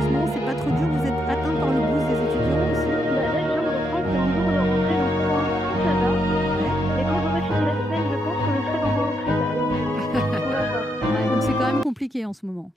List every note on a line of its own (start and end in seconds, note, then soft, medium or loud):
0.00 0.61 D2 medium
0.00 0.68 D2 medium
0.00 0.40 G#3 medium
0.00 0.54 G#3 medium
0.00 0.72 G#3 soft
0.00 0.26 A#3 soft
0.00 0.26 F4 medium
0.00 0.40 F4 medium
0.00 0.54 F4 medium
0.00 0.26 G#4 soft
0.00 0.41 G#4 medium
0.00 0.29 A#4 medium
0.00 0.39 A#4 medium
0.00 0.72 A#4 medium
0.00 0.14 F5 medium
0.00 0.25 A#5 medium
0.14 0.59 F5 medium
0.27 0.69 A#3 soft
0.27 0.69 F4 soft
0.27 0.70 G#4 soft
0.27 0.71 B4 medium
0.41 0.70 G#4 soft
0.68 1.45 D#2 medium
0.68 2.35 D#2 medium
0.68 1.46 D#2 medium
0.68 1.93 D#3 medium
0.68 4.03 F#3 medium
0.68 4.03 A#3 medium
0.68 4.02 D#4 medium
0.68 4.03 D#4 medium
0.68 4.02 A#4 medium
0.68 1.54 A#4 medium
0.68 1.50 F#5 medium
0.99 1.44 A#3 soft
1.12 1.95 A#3 soft
1.12 1.95 D#4 medium
1.12 1.96 A#4 soft
1.27 1.72 A#4 medium
1.55 2.29 D#2 medium
1.55 2.30 D#2 medium
1.55 2.00 D#4 soft
1.55 3.24 G#4 medium
1.55 2.29 F5 medium
1.82 2.28 D#5 soft
1.98 2.81 A#3 medium
1.98 2.81 D#4 medium
1.98 2.81 A#4 medium
2.09 2.55 A#4 medium
2.30 2.38 F5 medium
2.36 3.14 D#2 medium
2.36 2.84 A#2 soft
2.36 3.63 D#5 medium
2.68 3.13 A#3 soft
2.82 3.62 A#3 soft
2.82 3.62 D#4 medium
2.82 3.63 A#4 soft
2.95 3.40 A#4 medium
3.21 3.96 D#2 medium
3.21 3.97 D#2 medium
3.21 3.66 D#4 soft
3.21 4.06 F#4 medium
3.49 3.94 D#5 medium
3.62 4.04 A#3 soft
3.62 4.03 D#4 soft
3.62 4.04 A#4 medium
3.62 3.84 C#5 medium
3.77 4.06 A#4 soft
3.84 4.06 F5 medium
4.04 4.81 F#1 medium
4.04 5.70 F#2 medium
4.04 4.80 F#2 medium
4.04 7.33 F#3 medium
4.04 4.47 A#3 soft
4.04 7.32 A#3 medium
4.04 4.46 D#4 soft
4.04 7.33 D#4 medium
4.04 7.32 D#4 medium
4.04 4.46 A#4 soft
4.04 7.45 A#4 medium
4.04 4.89 A#4 medium
4.04 4.89 D#5 medium
4.35 4.79 A#3 medium
4.48 5.30 A#3 medium
4.48 5.30 D#4 medium
4.48 5.31 A#4 soft
4.61 5.06 A#4 medium
4.89 5.66 F#1 medium
4.89 5.65 F#2 medium
4.89 5.35 D#4 medium
4.89 5.75 C#5 medium
4.89 5.75 F#5 medium
5.19 5.64 D#5 medium
5.31 6.16 A#3 medium
5.31 6.16 D#4 soft
5.31 6.16 A#4 medium
5.47 5.92 A#4 medium
5.74 6.51 F#1 medium
5.74 7.45 F#2 medium
5.74 6.51 F#2 medium
5.74 6.61 D#5 medium
5.74 6.78 A#5 medium
6.02 6.49 A#3 soft
6.17 7.03 A#3 medium
6.17 7.02 D#4 medium
6.17 7.03 A#4 medium
6.31 6.77 A#4 medium
6.60 7.39 F#1 medium
6.60 7.39 F#2 medium
6.60 7.07 D#4 medium
6.60 7.50 C#5 medium
6.89 7.37 D#5 medium
7.03 7.48 A#3 soft
7.03 7.48 D#4 soft
7.03 7.49 A#4 soft
7.03 7.48 G#5 medium
7.19 7.49 A#4 soft
7.49 7.58 G#1 medium
7.49 7.57 G#2 medium
7.49 9.23 G#2 medium
7.49 7.84 G#3 medium
7.49 10.98 B3 medium
7.49 7.58 B3 medium
7.49 10.98 D#4 medium
7.49 7.84 D#4 medium
7.49 7.58 D#4 medium
7.49 7.57 G#4 medium
7.49 7.95 B4 medium
7.49 7.84 B4 medium
7.49 9.28 A#5 medium
7.79 8.27 B3 medium
7.94 8.03 G#1 medium
7.94 8.02 G#2 medium
7.94 8.03 B3 soft
7.94 8.03 D#4 medium
7.94 8.04 G#4 soft
7.94 9.24 C#5 medium
8.09 8.57 G#4 medium
8.39 8.47 G#1 medium
8.39 8.47 G#2 medium
8.39 8.48 B3 soft
8.39 8.47 D#4 medium
8.39 8.48 G#4 medium
8.39 8.86 B4 soft
8.67 9.15 D#5 medium
8.83 8.92 G#1 medium
8.83 8.91 G#2 medium
8.83 8.92 B3 medium
8.83 8.91 D#4 medium
8.83 8.93 G#4 medium
8.97 9.44 B4 medium
9.26 9.35 G#1 medium
9.26 9.35 G#2 medium
9.26 9.74 D#3 soft
9.26 9.60 G#3 medium
9.26 9.35 B3 medium
9.26 9.34 D#4 medium
9.26 9.60 D#4 medium
9.26 9.37 G#4 medium
9.26 9.70 B4 medium
9.26 9.60 B4 medium
9.26 10.15 B5 medium
9.56 10.03 B3 soft
9.70 9.78 G#1 medium
9.70 9.78 G#2 medium
9.70 9.79 B3 soft
9.70 9.79 D#4 medium
9.70 9.81 G#4 soft
9.70 10.16 C#5 medium
9.85 10.32 G#4 medium
10.14 10.22 G#1 medium
10.14 10.22 G#2 medium
10.14 10.24 B3 medium
10.14 10.23 D#4 medium
10.14 10.24 G#4 medium
10.14 10.61 B4 medium
10.14 11.01 D#5 medium
10.14 10.31 C#6 medium
10.30 10.42 D#6 medium
10.42 10.89 D#5 medium
10.42 10.52 F6 medium
10.52 10.61 F#6 medium
10.59 10.67 G#1 soft
10.59 10.67 G#2 medium
10.59 10.68 B3 soft
10.59 10.68 D#4 soft
10.59 10.68 G#4 soft
10.59 10.69 G#6 medium
10.69 10.79 F#6 medium
10.73 11.02 B4 medium
10.77 10.89 F6 medium
10.88 11.01 D#6 medium
11.01 11.10 A1 medium
11.01 11.83 A2 medium
11.01 11.10 A2 medium
11.01 11.34 F3 medium
11.01 11.83 C4 medium
11.01 11.11 C4 medium
11.01 11.83 D#4 medium
11.01 11.10 D#4 medium
11.01 11.35 D#4 medium
11.01 11.11 F4 medium
11.01 11.35 C5 medium
11.01 11.46 D5 medium
11.01 11.83 D6 medium
11.30 11.77 C4 medium
11.45 11.54 A1 medium
11.45 11.53 A2 medium
11.45 11.53 C4 medium
11.45 11.53 D#4 medium
11.45 11.54 F4 soft
11.45 11.83 C5 medium
11.60 11.83 F4 medium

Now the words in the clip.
ce moment, c'est pas trop dur, vous êtes atteinte par le blues des étudiants aussi? Bah, là je viens de reprendre, c'est mon jour de rentrée, donc pour l'instant ça va. Ouais, Mais quand j'aurai fini la semaine, je pense que je serai dans un autre état, donc euh, on va voir. ouais, donc c'est quand même compliqué en ce moment.